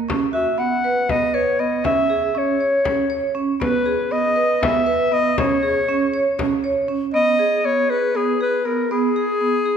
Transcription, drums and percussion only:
0.10 frame drum medium
1.09 frame drum medium
1.85 frame drum medium
2.85 frame drum medium
3.61 frame drum medium
4.63 frame drum medium
5.38 frame drum medium
6.39 frame drum medium
6.64 frame drum soft

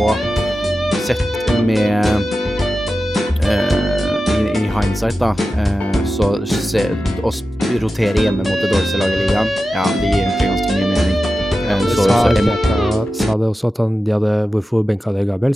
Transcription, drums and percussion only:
0.08 closed hi-hat medium
0.36 kick medium
0.36 closed hi-hat medium
0.64 closed hi-hat medium
0.91 snare loud
0.91 closed hi-hat medium
0.91 tambourine loud
1.19 kick medium
1.19 closed hi-hat medium
1.47 kick loud
1.47 closed hi-hat medium
1.75 closed hi-hat medium
2.03 snare loud
2.03 closed hi-hat medium
2.03 tambourine loud
2.31 closed hi-hat medium
2.59 kick medium
2.59 closed hi-hat medium
2.87 closed hi-hat medium
3.15 snare loud
3.15 closed hi-hat medium
3.15 tambourine loud
3.42 kick medium
3.42 closed hi-hat medium
3.70 kick loud
3.70 closed hi-hat medium
3.98 closed hi-hat medium
4.26 snare loud
4.26 closed hi-hat medium
4.26 tambourine loud
4.55 closed hi-hat medium
4.82 kick medium
4.82 closed hi-hat medium
5.10 closed hi-hat medium
5.38 snare loud
5.38 closed hi-hat medium
5.38 tambourine loud
5.65 kick medium
5.65 closed hi-hat medium
5.94 kick loud
5.94 closed hi-hat medium
6.22 kick medium
6.22 closed hi-hat medium
6.50 snare loud
6.50 closed hi-hat medium
6.50 tambourine loud
6.78 closed hi-hat medium
7.06 kick medium
7.06 closed hi-hat medium
7.34 closed hi-hat medium
7.61 snare loud
7.61 closed hi-hat medium
7.61 tambourine loud
7.89 closed hi-hat medium
8.05 snare soft
8.17 kick loud
8.17 closed hi-hat medium
8.45 closed hi-hat medium
8.73 snare loud
8.73 closed hi-hat medium
8.73 tambourine loud
9.01 closed hi-hat medium
9.28 kick medium
9.28 closed hi-hat medium
9.56 closed hi-hat medium
9.84 snare loud
9.84 closed hi-hat medium
9.84 tambourine loud
10.12 kick medium
10.12 closed hi-hat medium
10.28 snare soft
10.39 kick loud
10.39 closed hi-hat medium
10.68 closed hi-hat medium
10.95 snare loud
10.95 closed hi-hat medium
10.95 tambourine loud
11.23 closed hi-hat medium
11.52 kick medium
11.52 closed hi-hat medium
11.80 closed hi-hat medium
12.09 snare loud
12.09 closed hi-hat medium
12.09 tambourine loud
12.36 kick medium
12.36 closed hi-hat medium
12.64 kick loud
12.64 closed hi-hat medium
12.91 closed hi-hat medium
13.19 snare loud
13.19 closed hi-hat medium
13.19 tambourine loud

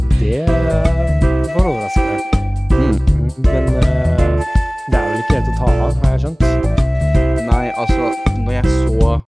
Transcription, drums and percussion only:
0.10 kick medium
0.10 crash medium
0.10 cabasa medium
0.32 closed hi-hat soft
0.32 cabasa soft
0.47 kick loud
0.47 closed hi-hat medium
0.47 cabasa soft
0.70 closed hi-hat medium
0.70 cabasa medium
0.84 kick medium
0.84 cross-stick loud
0.84 closed hi-hat medium
0.84 cabasa medium
1.07 closed hi-hat soft
1.07 cabasa soft
1.21 kick loud
1.21 closed hi-hat medium
1.21 cabasa medium
1.44 closed hi-hat medium
1.44 cabasa medium
1.59 kick loud
1.59 closed hi-hat medium
1.59 cabasa medium
1.81 closed hi-hat medium
1.81 cabasa medium
1.96 kick medium
1.96 closed hi-hat medium
1.96 cabasa medium
2.18 closed hi-hat medium
2.18 cabasa medium
2.33 kick loud
2.33 cross-stick loud
2.33 closed hi-hat medium
2.33 cabasa medium
2.56 closed hi-hat medium
2.56 cabasa soft
2.70 kick loud
2.70 open hi-hat medium
2.70 cabasa medium
2.92 closed hi-hat soft
2.92 cabasa medium
3.07 kick medium
3.07 closed hi-hat medium
3.07 cabasa medium
3.29 closed hi-hat soft
3.29 cabasa medium
3.44 kick loud
3.44 closed hi-hat medium
3.44 cabasa soft
3.67 closed hi-hat medium
3.67 cabasa medium
3.82 kick loud
3.82 cross-stick loud
3.82 closed hi-hat medium
3.82 cabasa medium
4.04 closed hi-hat soft
4.04 cabasa soft
4.18 kick loud
4.18 closed hi-hat medium
4.18 cabasa medium
4.41 closed hi-hat medium
4.41 cabasa medium
4.55 kick loud
4.55 closed hi-hat medium
4.55 cabasa medium
4.78 closed hi-hat medium
4.78 cabasa medium
4.92 kick medium
4.92 closed hi-hat medium
4.92 cabasa medium
5.15 closed hi-hat medium
5.15 cabasa medium
5.30 kick loud
5.30 cross-stick loud
5.30 closed hi-hat loud
5.30 cabasa medium
5.53 closed hi-hat medium
5.53 cabasa soft
5.67 kick medium
5.67 open hi-hat medium
5.67 cabasa medium
5.89 closed hi-hat soft
5.89 cabasa medium
6.04 kick loud
6.04 closed hi-hat medium
6.04 cabasa medium
6.25 closed hi-hat soft
6.25 cabasa soft
6.40 kick loud
6.40 closed hi-hat medium
6.40 cabasa soft
6.63 closed hi-hat medium
6.63 cabasa medium
6.77 kick loud
6.77 cross-stick loud
6.77 closed hi-hat medium
6.77 cabasa medium
7.00 closed hi-hat medium
7.00 cabasa medium
7.14 kick loud
7.14 closed hi-hat medium
7.14 cabasa medium
7.36 closed hi-hat medium
7.36 cabasa medium
7.51 kick loud
7.51 closed hi-hat medium
7.51 cabasa medium
7.74 closed hi-hat medium
7.74 cabasa medium
7.88 kick medium
7.88 closed hi-hat medium
7.88 cabasa medium
8.11 closed hi-hat medium
8.11 cabasa medium
8.26 kick loud
8.26 cross-stick loud
8.26 closed hi-hat medium
8.26 cabasa medium
8.49 closed hi-hat medium
8.49 cabasa soft
8.64 kick medium
8.64 open hi-hat medium
8.64 cabasa medium
8.86 closed hi-hat soft
8.86 cabasa medium
9.01 kick medium
9.01 closed hi-hat medium
9.01 cabasa medium

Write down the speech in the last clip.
det var overraskende. Mm. Men eh, det er vel ikke helt å ta av, har jeg skjønt? Nei, altså, når jeg så